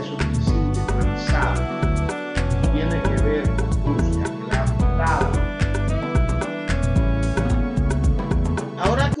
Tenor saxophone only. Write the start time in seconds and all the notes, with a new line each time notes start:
0.48 B3
0.76 B3
1.02 D4
1.56 E4
2.11 D4
2.37 C#4
4.80 B3
5.34 D4
5.89 E4
6.43 D4
6.70 C#4